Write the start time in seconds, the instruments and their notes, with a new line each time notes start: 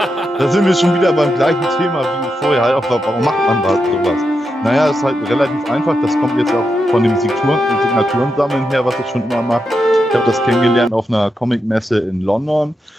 0.01 pipa F3 C4, horsehead fiddle F4
0.42 pipa F3 C4
0.62 pipa F3 C4
0.83 pipa F3 C4
1.23 pipa F3 C4
1.43 pipa F3 C4
1.62 pipa F3 C4
2.03 pipa F3 C4
2.22 pipa F3 C4
2.42 pipa F3 C4
2.83 pipa F3 C4
3.03 pipa F3 C4
3.18 horsehead fiddle A4
3.23 pipa D3 A3
3.27 horsehead fiddle G4
3.63 pipa D3 A3
3.69 horsehead fiddle F4
3.84 pipa D3 A3
4.04 pipa D3 A3
4.09 horsehead fiddle D4
4.41 horsehead fiddle D4
4.45 pipa D3 A3
4.49 horsehead fiddle C4
4.66 pipa D3 A3
4.85 pipa D3 A3, horsehead fiddle D4
5.26 pipa D3 A3
5.45 pipa D3 A3
5.66 pipa D3 A3, horsehead fiddle D4
6.07 pipa D3 A3
6.28 pipa D3 A3
6.47 pipa C3 G3, horsehead fiddle F4
6.88 pipa C3 G3
7.08 pipa C3 G3
7.29 pipa C3 G3, horsehead fiddle G4
7.69 pipa C3 G3
7.89 pipa C3 G3
8.09 pipa C3 G3
8.50 pipa C3 G3
8.70 pipa C3 G3
8.91 pipa C3 G3
9.30 pipa C3 G3
9.51 pipa C3 G3
9.66 horsehead fiddle C5
9.70 pipa F3 C4, horsehead fiddle A4
10.11 pipa F3 C4, horsehead fiddle G4
10.31 pipa F3 C4
10.51 pipa F3 C4, horsehead fiddle F4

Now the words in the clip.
da sind wir schon wieder beim gleichen Thema wie vorher. Halt auch, warum macht man sowas? Naja, ist halt relativ einfach. Das kommt jetzt auch von dem Signaturensammeln her, was ich schon immer mache. Ich habe das kennengelernt auf einer Comicmesse in London,